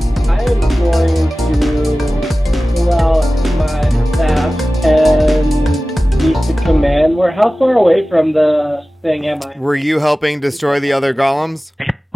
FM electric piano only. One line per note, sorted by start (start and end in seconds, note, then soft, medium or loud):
0.00 0.59 D4 medium
0.00 0.59 D#4 medium
0.00 0.59 F4 medium
0.00 0.59 G4 medium
0.00 0.59 A#4 medium
0.62 0.68 D4 medium
0.62 0.68 D#4 medium
0.62 0.67 F4 medium
0.62 0.68 G4 medium
0.62 0.67 A#4 loud
1.39 1.49 D4 medium
1.39 1.49 D#4 medium
1.39 1.49 F4 medium
1.39 1.49 G4 medium
1.39 1.49 A#4 loud
3.22 4.25 C4 medium
3.22 4.25 D4 medium
3.22 4.25 F4 medium
3.22 4.25 A4 medium
3.22 4.25 A#4 medium
4.29 4.34 C4 medium
4.29 4.34 D4 medium
4.29 4.34 F4 medium
4.29 4.34 A4 medium
4.29 4.34 A#4 loud
5.05 5.15 C4 medium
5.05 5.15 D4 medium
5.05 5.15 F4 medium
5.05 5.15 A4 medium
5.05 5.15 A#4 loud
6.35 6.40 C4 loud
6.35 6.40 D4 medium
6.35 6.40 F4 medium
6.35 6.40 A4 medium
6.35 6.40 A#4 loud
6.65 6.84 C4 medium
6.65 6.84 E4 medium
6.65 6.84 F4 medium
6.65 6.84 G4 medium
6.65 6.84 A4 medium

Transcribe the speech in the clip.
I am going to pull out my staff and speak to command. Where? How far away from the thing am I? Were you helping destroy the other golems?